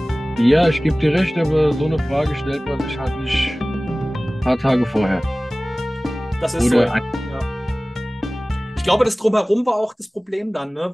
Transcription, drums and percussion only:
0.10 kick, closed hi-hat
0.37 closed hi-hat
0.63 snare, closed hi-hat
0.90 kick, closed hi-hat
1.17 closed hi-hat
1.45 closed hi-hat
1.71 snare, closed hi-hat
1.98 kick, open hi-hat
2.26 kick, closed hi-hat
2.53 closed hi-hat
2.80 snare, closed hi-hat
3.06 kick, closed hi-hat
3.34 kick, snare
3.47 snare
3.61 high tom
3.74 high tom
3.87 mid tom
4.01 mid tom
4.15 floor tom
4.28 floor tom
4.42 kick, closed hi-hat
4.69 closed hi-hat
4.96 snare, closed hi-hat
5.23 kick, closed hi-hat
5.50 closed hi-hat
5.78 closed hi-hat
6.05 snare, closed hi-hat
6.32 kick, closed hi-hat
6.59 kick, closed hi-hat
6.87 closed hi-hat
7.14 snare, closed hi-hat
7.40 kick, closed hi-hat
7.68 kick, closed hi-hat
7.95 closed hi-hat
8.23 snare, closed hi-hat
8.50 kick, closed hi-hat
8.77 kick, closed hi-hat
9.04 closed hi-hat

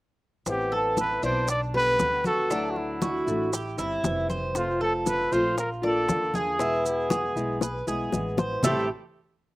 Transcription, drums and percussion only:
0.46 high bongo, high conga, maracas
0.72 high conga
0.97 high bongo, high conga, maracas
1.23 maracas
1.48 high bongo, high conga, maracas
1.74 high conga
1.99 high bongo, low bongo, high conga, maracas
2.24 high conga, maracas
2.51 high bongo, high conga, maracas
2.76 high bongo, high conga
3.02 high bongo, high conga, maracas
3.27 high conga, maracas
3.52 high bongo, high conga, maracas
3.78 high bongo, high conga, maracas
4.04 high bongo, low bongo, high conga, maracas
4.30 high bongo, high conga, maracas
4.55 high bongo, high conga, maracas
4.81 high conga
5.06 high bongo, high conga, maracas
5.32 maracas
5.58 high bongo, high conga, maracas
5.84 high conga
6.09 high bongo, low bongo, high conga, maracas
6.34 high conga, maracas
6.59 high bongo, high conga, maracas
6.85 high bongo, high conga, maracas
7.10 high bongo, high conga, maracas
7.36 high conga, maracas
7.61 high bongo, high conga, maracas
7.87 high conga, maracas
8.12 low bongo, high conga, maracas
8.38 low bongo, high conga, maracas
8.63 low bongo, low conga, maracas

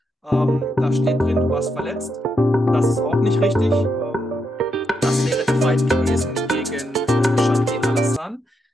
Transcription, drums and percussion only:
0.78 cross-stick
1.20 cross-stick
1.79 cross-stick
2.54 cross-stick
3.13 cross-stick
3.55 cross-stick
4.14 cross-stick
4.89 cross-stick
5.02 crash, shaker
5.20 shaker
5.32 shaker
5.48 cross-stick, shaker
5.61 shaker
5.78 shaker
5.90 cross-stick, shaker
6.06 shaker
6.21 shaker
6.37 shaker
6.50 cross-stick, shaker
6.65 shaker
6.79 shaker
6.95 shaker
7.08 shaker
7.24 cross-stick, shaker
7.38 shaker
7.55 shaker
7.67 shaker
7.83 cross-stick, shaker
7.97 shaker

